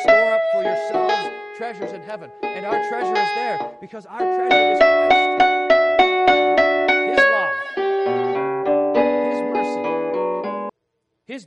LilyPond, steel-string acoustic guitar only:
\new Staff \with { instrumentName = "Steel-string acoustic guitar" } { \time 12/8 \key e \mixolydian \tempo 4. = 67 << { r4 gis'8 fis'16 gis'16 gis'2 gis'8 gis'8 fis'16 gis'8. | r4 fis'8 d'8 fis'2 fis'8 d'8 fis'4 | r4 g'2 <b d' gis'>4 gis'2 | } \\ { e4 r8 e4 r8 e4 r8 e4 r8 | d4 r8 d4 r8 d4 r8 d4 r8 | a,4 r8 b,8 cis8 d8 e4 r8 e8 fis8 gis8 | } >> }